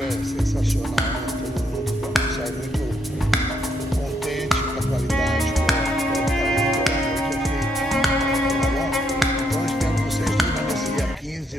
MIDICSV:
0, 0, Header, 1, 7, 480
1, 0, Start_track
1, 0, Tempo, 588235
1, 321, Time_signature, 4, 2, 24, 8
1, 9096, End_track
2, 0, Start_track
2, 0, Title_t, "Analog synth pad"
2, 0, Program_c, 0, 89
2, 4162, Note_on_c, 0, 73, 73
2, 4164, Note_on_c, 0, 63, 78
2, 4164, Note_on_c, 0, 79, 83
2, 6062, Note_off_c, 0, 73, 0
2, 6080, Note_on_c, 0, 72, 68
2, 7969, Note_off_c, 0, 63, 0
2, 7970, Note_off_c, 0, 79, 0
2, 9096, Note_off_c, 0, 72, 0
2, 9096, End_track
3, 0, Start_track
3, 0, Title_t, "Kalimba"
3, 0, Program_c, 1, 108
3, 318, Note_on_c, 1, 63, 72
3, 448, Note_off_c, 1, 63, 0
3, 800, Note_on_c, 1, 60, 73
3, 929, Note_off_c, 1, 60, 0
3, 934, Note_on_c, 1, 75, 69
3, 1029, Note_off_c, 1, 75, 0
3, 1039, Note_on_c, 1, 60, 78
3, 1161, Note_off_c, 1, 60, 0
3, 1175, Note_on_c, 1, 67, 67
3, 1402, Note_off_c, 1, 67, 0
3, 1412, Note_on_c, 1, 68, 69
3, 1474, Note_off_c, 1, 68, 0
3, 1654, Note_on_c, 1, 65, 70
3, 1754, Note_off_c, 1, 65, 0
3, 1759, Note_on_c, 1, 60, 78
3, 1888, Note_off_c, 1, 60, 0
3, 2240, Note_on_c, 1, 63, 73
3, 2369, Note_off_c, 1, 63, 0
3, 2720, Note_on_c, 1, 60, 78
3, 2849, Note_off_c, 1, 60, 0
3, 2856, Note_on_c, 1, 75, 68
3, 2950, Note_off_c, 1, 75, 0
3, 2960, Note_on_c, 1, 60, 75
3, 3082, Note_off_c, 1, 60, 0
3, 3097, Note_on_c, 1, 67, 67
3, 3323, Note_off_c, 1, 67, 0
3, 3337, Note_on_c, 1, 68, 66
3, 3396, Note_off_c, 1, 68, 0
3, 3579, Note_on_c, 1, 65, 67
3, 3677, Note_off_c, 1, 65, 0
3, 3682, Note_on_c, 1, 60, 76
3, 3810, Note_off_c, 1, 60, 0
3, 4161, Note_on_c, 1, 63, 71
3, 4289, Note_off_c, 1, 63, 0
3, 4641, Note_on_c, 1, 61, 75
3, 4769, Note_off_c, 1, 61, 0
3, 4777, Note_on_c, 1, 75, 71
3, 4870, Note_off_c, 1, 75, 0
3, 4881, Note_on_c, 1, 61, 73
3, 5002, Note_off_c, 1, 61, 0
3, 5017, Note_on_c, 1, 67, 67
3, 5243, Note_off_c, 1, 67, 0
3, 5257, Note_on_c, 1, 67, 65
3, 5316, Note_off_c, 1, 67, 0
3, 5497, Note_on_c, 1, 65, 70
3, 5596, Note_off_c, 1, 65, 0
3, 5602, Note_on_c, 1, 61, 77
3, 5729, Note_off_c, 1, 61, 0
3, 6081, Note_on_c, 1, 63, 74
3, 6209, Note_off_c, 1, 63, 0
3, 6561, Note_on_c, 1, 61, 74
3, 6689, Note_off_c, 1, 61, 0
3, 6697, Note_on_c, 1, 75, 69
3, 6791, Note_off_c, 1, 75, 0
3, 6802, Note_on_c, 1, 61, 78
3, 6923, Note_off_c, 1, 61, 0
3, 6938, Note_on_c, 1, 67, 66
3, 7163, Note_off_c, 1, 67, 0
3, 7178, Note_on_c, 1, 67, 67
3, 7237, Note_off_c, 1, 67, 0
3, 7417, Note_on_c, 1, 65, 67
3, 7516, Note_off_c, 1, 65, 0
3, 7523, Note_on_c, 1, 61, 80
3, 7650, Note_off_c, 1, 61, 0
3, 8003, Note_on_c, 1, 63, 77
3, 8130, Note_off_c, 1, 63, 0
3, 8485, Note_on_c, 1, 60, 81
3, 8611, Note_off_c, 1, 60, 0
3, 8619, Note_on_c, 1, 75, 74
3, 8712, Note_off_c, 1, 75, 0
3, 8722, Note_on_c, 1, 60, 81
3, 8843, Note_off_c, 1, 60, 0
3, 8859, Note_on_c, 1, 67, 68
3, 9084, Note_off_c, 1, 67, 0
3, 9096, End_track
4, 0, Start_track
4, 0, Title_t, "Cello"
4, 0, Program_c, 2, 42
4, 4161, Note_on_c, 2, 61, 101
4, 4401, Note_on_c, 2, 63, 97
4, 4413, Note_off_c, 2, 61, 0
4, 5114, Note_off_c, 2, 63, 0
4, 5119, Note_on_c, 2, 65, 106
4, 5567, Note_off_c, 2, 65, 0
4, 5596, Note_on_c, 2, 63, 103
4, 5998, Note_off_c, 2, 63, 0
4, 6029, Note_on_c, 2, 63, 69
4, 6079, Note_on_c, 2, 61, 121
4, 6091, Note_off_c, 2, 63, 0
4, 7274, Note_off_c, 2, 61, 0
4, 7279, Note_on_c, 2, 61, 96
4, 7413, Note_on_c, 2, 60, 88
4, 7425, Note_off_c, 2, 61, 0
4, 7758, Note_on_c, 2, 58, 98
4, 7771, Note_off_c, 2, 60, 0
4, 8372, Note_off_c, 2, 58, 0
4, 8376, Note_on_c, 2, 60, 80
4, 8474, Note_off_c, 2, 60, 0
4, 8481, Note_on_c, 2, 58, 94
4, 8723, Note_on_c, 2, 56, 90
4, 8735, Note_off_c, 2, 58, 0
4, 8966, Note_on_c, 2, 55, 86
4, 8978, Note_off_c, 2, 56, 0
4, 9096, Note_off_c, 2, 55, 0
4, 9096, End_track
5, 0, Start_track
5, 0, Title_t, "Upright bass"
5, 0, Program_c, 3, 32
5, 319, Note_on_c, 3, 32, 93
5, 630, Note_off_c, 3, 32, 0
5, 693, Note_on_c, 3, 32, 85
5, 768, Note_off_c, 3, 32, 0
5, 800, Note_on_c, 3, 39, 76
5, 895, Note_off_c, 3, 39, 0
5, 2618, Note_on_c, 3, 32, 85
5, 2691, Note_off_c, 3, 32, 0
5, 2720, Note_on_c, 3, 39, 80
5, 2815, Note_off_c, 3, 39, 0
5, 3922, Note_on_c, 3, 36, 70
5, 4098, Note_off_c, 3, 36, 0
5, 4161, Note_on_c, 3, 39, 88
5, 4471, Note_off_c, 3, 39, 0
5, 4536, Note_on_c, 3, 39, 89
5, 4609, Note_off_c, 3, 39, 0
5, 4641, Note_on_c, 3, 34, 71
5, 4735, Note_off_c, 3, 34, 0
5, 6458, Note_on_c, 3, 39, 89
5, 6530, Note_off_c, 3, 39, 0
5, 6561, Note_on_c, 3, 34, 75
5, 6656, Note_off_c, 3, 34, 0
5, 8001, Note_on_c, 3, 32, 87
5, 8311, Note_off_c, 3, 32, 0
5, 8377, Note_on_c, 3, 32, 95
5, 8450, Note_off_c, 3, 32, 0
5, 8481, Note_on_c, 3, 39, 77
5, 8576, Note_off_c, 3, 39, 0
5, 9096, End_track
6, 0, Start_track
6, 0, Title_t, "Darbuka"
6, 77, Note_on_c, 9, 64, 73
6, 159, Note_off_c, 9, 64, 0
6, 455, Note_on_c, 9, 64, 76
6, 537, Note_off_c, 9, 64, 0
6, 690, Note_on_c, 9, 63, 63
6, 771, Note_off_c, 9, 63, 0
6, 933, Note_on_c, 9, 63, 70
6, 935, Note_on_c, 9, 62, 44
6, 1015, Note_off_c, 9, 63, 0
6, 1017, Note_off_c, 9, 62, 0
6, 1042, Note_on_c, 9, 62, 32
6, 1043, Note_on_c, 9, 63, 64
6, 1124, Note_off_c, 9, 62, 0
6, 1124, Note_off_c, 9, 63, 0
6, 1415, Note_on_c, 9, 62, 40
6, 1496, Note_off_c, 9, 62, 0
6, 1525, Note_on_c, 9, 64, 89
6, 1606, Note_off_c, 9, 64, 0
6, 1657, Note_on_c, 9, 63, 62
6, 1739, Note_off_c, 9, 63, 0
6, 2001, Note_on_c, 9, 62, 31
6, 2082, Note_off_c, 9, 62, 0
6, 2373, Note_on_c, 9, 64, 82
6, 2455, Note_off_c, 9, 64, 0
6, 2616, Note_on_c, 9, 63, 64
6, 2697, Note_off_c, 9, 63, 0
6, 2853, Note_on_c, 9, 62, 46
6, 2861, Note_on_c, 9, 63, 69
6, 2935, Note_off_c, 9, 62, 0
6, 2942, Note_off_c, 9, 63, 0
6, 2960, Note_on_c, 9, 62, 30
6, 2965, Note_on_c, 9, 63, 73
6, 3041, Note_off_c, 9, 62, 0
6, 3046, Note_off_c, 9, 63, 0
6, 3443, Note_on_c, 9, 63, 66
6, 3525, Note_off_c, 9, 63, 0
6, 3816, Note_on_c, 9, 63, 57
6, 3898, Note_off_c, 9, 63, 0
6, 3911, Note_on_c, 9, 64, 84
6, 3993, Note_off_c, 9, 64, 0
6, 4297, Note_on_c, 9, 64, 83
6, 4379, Note_off_c, 9, 64, 0
6, 4531, Note_on_c, 9, 63, 59
6, 4613, Note_off_c, 9, 63, 0
6, 4778, Note_on_c, 9, 62, 47
6, 4786, Note_on_c, 9, 63, 76
6, 4860, Note_off_c, 9, 62, 0
6, 4868, Note_off_c, 9, 63, 0
6, 4879, Note_on_c, 9, 63, 63
6, 4888, Note_on_c, 9, 62, 35
6, 4960, Note_off_c, 9, 63, 0
6, 4970, Note_off_c, 9, 62, 0
6, 5252, Note_on_c, 9, 62, 40
6, 5334, Note_off_c, 9, 62, 0
6, 5361, Note_on_c, 9, 64, 92
6, 5442, Note_off_c, 9, 64, 0
6, 5494, Note_on_c, 9, 63, 60
6, 5576, Note_off_c, 9, 63, 0
6, 5845, Note_on_c, 9, 62, 28
6, 5926, Note_off_c, 9, 62, 0
6, 6214, Note_on_c, 9, 64, 83
6, 6295, Note_off_c, 9, 64, 0
6, 6453, Note_on_c, 9, 63, 66
6, 6535, Note_off_c, 9, 63, 0
6, 6697, Note_on_c, 9, 62, 48
6, 6698, Note_on_c, 9, 63, 67
6, 6778, Note_off_c, 9, 62, 0
6, 6780, Note_off_c, 9, 63, 0
6, 6797, Note_on_c, 9, 63, 69
6, 6802, Note_on_c, 9, 62, 29
6, 6879, Note_off_c, 9, 63, 0
6, 6884, Note_off_c, 9, 62, 0
6, 7279, Note_on_c, 9, 63, 68
6, 7361, Note_off_c, 9, 63, 0
6, 7653, Note_on_c, 9, 63, 62
6, 7735, Note_off_c, 9, 63, 0
6, 7758, Note_on_c, 9, 64, 95
6, 7839, Note_off_c, 9, 64, 0
6, 8134, Note_on_c, 9, 64, 74
6, 8216, Note_off_c, 9, 64, 0
6, 8375, Note_on_c, 9, 63, 62
6, 8457, Note_off_c, 9, 63, 0
6, 8614, Note_on_c, 9, 63, 78
6, 8615, Note_on_c, 9, 62, 55
6, 8696, Note_off_c, 9, 62, 0
6, 8696, Note_off_c, 9, 63, 0
6, 8721, Note_on_c, 9, 62, 35
6, 8721, Note_on_c, 9, 63, 66
6, 8802, Note_off_c, 9, 62, 0
6, 8803, Note_off_c, 9, 63, 0
6, 9096, End_track
7, 0, Start_track
7, 0, Title_t, "Drums"
7, 88, Note_on_c, 9, 82, 72
7, 169, Note_off_c, 9, 82, 0
7, 223, Note_on_c, 9, 82, 33
7, 304, Note_off_c, 9, 82, 0
7, 318, Note_on_c, 9, 36, 94
7, 329, Note_on_c, 9, 82, 44
7, 400, Note_off_c, 9, 36, 0
7, 410, Note_off_c, 9, 82, 0
7, 465, Note_on_c, 9, 82, 21
7, 547, Note_off_c, 9, 82, 0
7, 569, Note_on_c, 9, 82, 76
7, 650, Note_off_c, 9, 82, 0
7, 704, Note_on_c, 9, 82, 31
7, 786, Note_off_c, 9, 82, 0
7, 798, Note_on_c, 9, 36, 103
7, 802, Note_on_c, 9, 26, 93
7, 808, Note_on_c, 9, 82, 42
7, 880, Note_off_c, 9, 36, 0
7, 883, Note_off_c, 9, 26, 0
7, 890, Note_off_c, 9, 82, 0
7, 944, Note_on_c, 9, 82, 22
7, 1025, Note_off_c, 9, 82, 0
7, 1049, Note_on_c, 9, 82, 77
7, 1130, Note_off_c, 9, 82, 0
7, 1185, Note_on_c, 9, 82, 34
7, 1266, Note_off_c, 9, 82, 0
7, 1277, Note_on_c, 9, 36, 100
7, 1288, Note_on_c, 9, 82, 43
7, 1359, Note_off_c, 9, 36, 0
7, 1370, Note_off_c, 9, 82, 0
7, 1424, Note_on_c, 9, 82, 22
7, 1505, Note_off_c, 9, 82, 0
7, 1528, Note_on_c, 9, 82, 75
7, 1610, Note_off_c, 9, 82, 0
7, 1664, Note_on_c, 9, 82, 30
7, 1746, Note_off_c, 9, 82, 0
7, 1758, Note_on_c, 9, 36, 95
7, 1762, Note_on_c, 9, 26, 93
7, 1769, Note_on_c, 9, 82, 41
7, 1839, Note_off_c, 9, 36, 0
7, 1844, Note_off_c, 9, 26, 0
7, 1850, Note_off_c, 9, 82, 0
7, 1903, Note_on_c, 9, 82, 22
7, 1985, Note_off_c, 9, 82, 0
7, 2007, Note_on_c, 9, 82, 73
7, 2089, Note_off_c, 9, 82, 0
7, 2144, Note_on_c, 9, 82, 33
7, 2226, Note_off_c, 9, 82, 0
7, 2238, Note_on_c, 9, 36, 96
7, 2247, Note_on_c, 9, 82, 42
7, 2320, Note_off_c, 9, 36, 0
7, 2329, Note_off_c, 9, 82, 0
7, 2384, Note_on_c, 9, 82, 23
7, 2465, Note_off_c, 9, 82, 0
7, 2487, Note_on_c, 9, 82, 74
7, 2568, Note_off_c, 9, 82, 0
7, 2624, Note_on_c, 9, 82, 31
7, 2706, Note_off_c, 9, 82, 0
7, 2719, Note_on_c, 9, 36, 99
7, 2722, Note_on_c, 9, 26, 91
7, 2728, Note_on_c, 9, 82, 43
7, 2801, Note_off_c, 9, 36, 0
7, 2803, Note_off_c, 9, 26, 0
7, 2810, Note_off_c, 9, 82, 0
7, 2864, Note_on_c, 9, 82, 23
7, 2945, Note_off_c, 9, 82, 0
7, 2968, Note_on_c, 9, 82, 72
7, 3050, Note_off_c, 9, 82, 0
7, 3105, Note_on_c, 9, 82, 34
7, 3187, Note_off_c, 9, 82, 0
7, 3199, Note_on_c, 9, 36, 108
7, 3210, Note_on_c, 9, 82, 43
7, 3281, Note_off_c, 9, 36, 0
7, 3292, Note_off_c, 9, 82, 0
7, 3346, Note_on_c, 9, 82, 21
7, 3428, Note_off_c, 9, 82, 0
7, 3450, Note_on_c, 9, 82, 72
7, 3532, Note_off_c, 9, 82, 0
7, 3586, Note_on_c, 9, 82, 28
7, 3668, Note_off_c, 9, 82, 0
7, 3679, Note_on_c, 9, 36, 93
7, 3683, Note_on_c, 9, 26, 87
7, 3690, Note_on_c, 9, 82, 44
7, 3761, Note_off_c, 9, 36, 0
7, 3765, Note_off_c, 9, 26, 0
7, 3772, Note_off_c, 9, 82, 0
7, 3828, Note_on_c, 9, 82, 23
7, 3909, Note_off_c, 9, 82, 0
7, 3929, Note_on_c, 9, 82, 71
7, 4011, Note_off_c, 9, 82, 0
7, 4066, Note_on_c, 9, 82, 32
7, 4147, Note_off_c, 9, 82, 0
7, 4159, Note_on_c, 9, 36, 94
7, 4162, Note_on_c, 9, 42, 51
7, 4169, Note_on_c, 9, 82, 41
7, 4241, Note_off_c, 9, 36, 0
7, 4244, Note_off_c, 9, 42, 0
7, 4251, Note_off_c, 9, 82, 0
7, 4298, Note_on_c, 9, 42, 28
7, 4304, Note_on_c, 9, 82, 21
7, 4379, Note_off_c, 9, 42, 0
7, 4386, Note_off_c, 9, 82, 0
7, 4410, Note_on_c, 9, 82, 76
7, 4491, Note_off_c, 9, 82, 0
7, 4538, Note_on_c, 9, 42, 41
7, 4545, Note_on_c, 9, 82, 32
7, 4620, Note_off_c, 9, 42, 0
7, 4627, Note_off_c, 9, 82, 0
7, 4639, Note_on_c, 9, 36, 97
7, 4643, Note_on_c, 9, 26, 85
7, 4643, Note_on_c, 9, 42, 49
7, 4650, Note_on_c, 9, 82, 45
7, 4721, Note_off_c, 9, 36, 0
7, 4725, Note_off_c, 9, 26, 0
7, 4725, Note_off_c, 9, 42, 0
7, 4732, Note_off_c, 9, 82, 0
7, 4778, Note_on_c, 9, 42, 28
7, 4784, Note_on_c, 9, 82, 22
7, 4859, Note_off_c, 9, 42, 0
7, 4866, Note_off_c, 9, 82, 0
7, 4888, Note_on_c, 9, 82, 67
7, 4970, Note_off_c, 9, 82, 0
7, 5017, Note_on_c, 9, 42, 41
7, 5024, Note_on_c, 9, 82, 32
7, 5099, Note_off_c, 9, 42, 0
7, 5106, Note_off_c, 9, 82, 0
7, 5119, Note_on_c, 9, 36, 97
7, 5121, Note_on_c, 9, 42, 47
7, 5128, Note_on_c, 9, 82, 42
7, 5201, Note_off_c, 9, 36, 0
7, 5203, Note_off_c, 9, 42, 0
7, 5210, Note_off_c, 9, 82, 0
7, 5263, Note_on_c, 9, 82, 21
7, 5344, Note_off_c, 9, 82, 0
7, 5367, Note_on_c, 9, 82, 72
7, 5449, Note_off_c, 9, 82, 0
7, 5495, Note_on_c, 9, 42, 39
7, 5502, Note_on_c, 9, 82, 32
7, 5577, Note_off_c, 9, 42, 0
7, 5584, Note_off_c, 9, 82, 0
7, 5600, Note_on_c, 9, 36, 92
7, 5602, Note_on_c, 9, 26, 84
7, 5602, Note_on_c, 9, 42, 47
7, 5609, Note_on_c, 9, 82, 39
7, 5681, Note_off_c, 9, 36, 0
7, 5683, Note_off_c, 9, 26, 0
7, 5683, Note_off_c, 9, 42, 0
7, 5690, Note_off_c, 9, 82, 0
7, 5737, Note_on_c, 9, 42, 29
7, 5743, Note_on_c, 9, 82, 21
7, 5818, Note_off_c, 9, 42, 0
7, 5825, Note_off_c, 9, 82, 0
7, 5847, Note_on_c, 9, 82, 70
7, 5929, Note_off_c, 9, 82, 0
7, 5974, Note_on_c, 9, 42, 39
7, 5981, Note_on_c, 9, 82, 32
7, 6056, Note_off_c, 9, 42, 0
7, 6063, Note_off_c, 9, 82, 0
7, 6080, Note_on_c, 9, 36, 91
7, 6081, Note_on_c, 9, 42, 53
7, 6088, Note_on_c, 9, 82, 42
7, 6162, Note_off_c, 9, 36, 0
7, 6163, Note_off_c, 9, 42, 0
7, 6169, Note_off_c, 9, 82, 0
7, 6218, Note_on_c, 9, 42, 30
7, 6224, Note_on_c, 9, 82, 22
7, 6299, Note_off_c, 9, 42, 0
7, 6306, Note_off_c, 9, 82, 0
7, 6329, Note_on_c, 9, 82, 70
7, 6411, Note_off_c, 9, 82, 0
7, 6458, Note_on_c, 9, 42, 40
7, 6465, Note_on_c, 9, 82, 31
7, 6539, Note_off_c, 9, 42, 0
7, 6546, Note_off_c, 9, 82, 0
7, 6560, Note_on_c, 9, 36, 95
7, 6562, Note_on_c, 9, 26, 95
7, 6562, Note_on_c, 9, 42, 51
7, 6569, Note_on_c, 9, 82, 38
7, 6642, Note_off_c, 9, 36, 0
7, 6644, Note_off_c, 9, 26, 0
7, 6644, Note_off_c, 9, 42, 0
7, 6651, Note_off_c, 9, 82, 0
7, 6697, Note_on_c, 9, 42, 29
7, 6704, Note_on_c, 9, 82, 22
7, 6778, Note_off_c, 9, 42, 0
7, 6785, Note_off_c, 9, 82, 0
7, 6808, Note_on_c, 9, 82, 65
7, 6890, Note_off_c, 9, 82, 0
7, 6935, Note_on_c, 9, 42, 43
7, 6941, Note_on_c, 9, 82, 30
7, 7016, Note_off_c, 9, 42, 0
7, 7023, Note_off_c, 9, 82, 0
7, 7040, Note_on_c, 9, 36, 97
7, 7042, Note_on_c, 9, 42, 51
7, 7049, Note_on_c, 9, 82, 40
7, 7122, Note_off_c, 9, 36, 0
7, 7123, Note_off_c, 9, 42, 0
7, 7130, Note_off_c, 9, 82, 0
7, 7186, Note_on_c, 9, 82, 20
7, 7268, Note_off_c, 9, 82, 0
7, 7290, Note_on_c, 9, 82, 72
7, 7372, Note_off_c, 9, 82, 0
7, 7418, Note_on_c, 9, 42, 41
7, 7425, Note_on_c, 9, 82, 27
7, 7500, Note_off_c, 9, 42, 0
7, 7507, Note_off_c, 9, 82, 0
7, 7520, Note_on_c, 9, 36, 94
7, 7524, Note_on_c, 9, 26, 89
7, 7524, Note_on_c, 9, 42, 50
7, 7531, Note_on_c, 9, 82, 40
7, 7602, Note_off_c, 9, 36, 0
7, 7606, Note_off_c, 9, 26, 0
7, 7606, Note_off_c, 9, 42, 0
7, 7613, Note_off_c, 9, 82, 0
7, 7660, Note_on_c, 9, 42, 31
7, 7667, Note_on_c, 9, 82, 21
7, 7742, Note_off_c, 9, 42, 0
7, 7749, Note_off_c, 9, 82, 0
7, 7771, Note_on_c, 9, 82, 71
7, 7852, Note_off_c, 9, 82, 0
7, 7900, Note_on_c, 9, 42, 42
7, 7906, Note_on_c, 9, 82, 31
7, 7981, Note_off_c, 9, 42, 0
7, 7988, Note_off_c, 9, 82, 0
7, 8001, Note_on_c, 9, 36, 85
7, 8005, Note_on_c, 9, 42, 58
7, 8012, Note_on_c, 9, 82, 43
7, 8082, Note_off_c, 9, 36, 0
7, 8086, Note_off_c, 9, 42, 0
7, 8093, Note_off_c, 9, 82, 0
7, 8139, Note_on_c, 9, 42, 33
7, 8146, Note_on_c, 9, 82, 20
7, 8221, Note_off_c, 9, 42, 0
7, 8228, Note_off_c, 9, 82, 0
7, 8250, Note_on_c, 9, 82, 74
7, 8332, Note_off_c, 9, 82, 0
7, 8381, Note_on_c, 9, 42, 44
7, 8388, Note_on_c, 9, 82, 30
7, 8463, Note_off_c, 9, 42, 0
7, 8470, Note_off_c, 9, 82, 0
7, 8481, Note_on_c, 9, 36, 90
7, 8485, Note_on_c, 9, 26, 97
7, 8485, Note_on_c, 9, 42, 56
7, 8492, Note_on_c, 9, 82, 42
7, 8563, Note_off_c, 9, 36, 0
7, 8567, Note_off_c, 9, 26, 0
7, 8567, Note_off_c, 9, 42, 0
7, 8574, Note_off_c, 9, 82, 0
7, 8621, Note_on_c, 9, 42, 30
7, 8628, Note_on_c, 9, 82, 22
7, 8702, Note_off_c, 9, 42, 0
7, 8709, Note_off_c, 9, 82, 0
7, 8730, Note_on_c, 9, 82, 70
7, 8812, Note_off_c, 9, 82, 0
7, 8861, Note_on_c, 9, 42, 43
7, 8868, Note_on_c, 9, 82, 31
7, 8943, Note_off_c, 9, 42, 0
7, 8949, Note_off_c, 9, 82, 0
7, 8961, Note_on_c, 9, 36, 93
7, 8963, Note_on_c, 9, 42, 52
7, 8969, Note_on_c, 9, 82, 41
7, 9043, Note_off_c, 9, 36, 0
7, 9044, Note_off_c, 9, 42, 0
7, 9051, Note_off_c, 9, 82, 0
7, 9096, End_track
0, 0, End_of_file